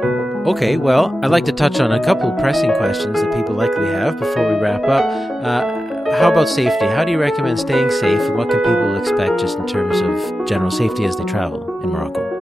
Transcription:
<<
  \new Staff \with { instrumentName = "Grand piano" } { \time 4/4 \key e \major \tempo 4 = 97 b'2~ b'8. cis''16 dis''16 e''16 fis''16 e''16 | dis''16 cis''16 b'8 gis'8. b'16 b'8. cis''16 dis''8. e''16 | fis''4 e''8. dis''16 cis''8. e''16 cis''8. a'16 | \key b \major r8 b'8 gis'8. b'16 \tuplet 3/2 { ces''4 aes'8 } ais'8. aes'16 |
gis'4 fis'2 r8 cis''8 | }
  \new Staff \with { instrumentName = "Grand piano" } { \time 4/4 \key e \major b,16 b16 gis16 e'16 b,16 b16 gis16 e'16 b,16 b16 fis16 dis'16 b,16 b16 fis16 dis'16 | e16 e'16 b16 gis'16 e16 e'16 b16 gis'16 e16 e'16 b16 gis'16 e16 e'16 b16 gis'16 | a16 e'16 cis'16 a'16 a16 e'16 cis'16 a'16 a16 e'16 cis'16 a'16 a16 e'16 cis'16 r16 | \key b \major e16 cis'16 b16 gis'16 e16 cis'16 b16 gis'16 f16 d'16 ces'16 aes'16 f16 d'16 ces'16 r16 |
fis16 dis'16 b16 fis'16 fis16 dis'16 b16 fis'16 fis16 cis'16 ais16 fis'16 fis16 cis'16 ais16 fis'16 | }
>>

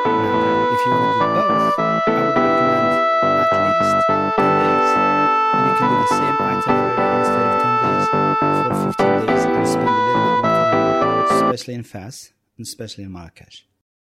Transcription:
<<
  \new Staff \with { instrumentName = "Melodica" } { \time 4/4 \key e \phrygian \tempo 4 = 104 b'2 d''4 e''4 | e''2. a'8 a'8~ | a'2 b'8 a'4 a'8~ | a'2. r4 |
r4 b'4 e''4 d''4 | }
  \new Staff \with { instrumentName = "Grand piano" } { \time 4/4 \key e \phrygian <b e' a'>4 r2 r8 <b e' a'>16 r16 | <b e' g'>4 r2 r8 <b d' g'>8~ | <b d' g'>4 r2 r8 <b d' g'>16 r16 | <b d' g'>4 r2 r8 <b d' g'>16 r16 |
<b e' g'>4 r4. <b e' g'>4 <c' e' g'>8 | }
  \new Staff \with { instrumentName = "Analog synth bass" } { \clef bass \time 4/4 \key e \phrygian a,,8 a,,8. r16 a,,8 a,,8 a,,8 a,,8 a,,8 | g,,8 g,,8. r16 g,,8 g,,8 g,,8 g,,8 g,,8~ | g,,8 g,,8. r16 g,,8 g,,8 g,,8 g,,8 g,,8 | g,,8 g,,8. r16 g,,8 g,,8 g,,8 g,,8 g,,8 |
a,,8 a,,8. r16 a,,8 a,,8 a,,8 a,,8 a,,8 | }
>>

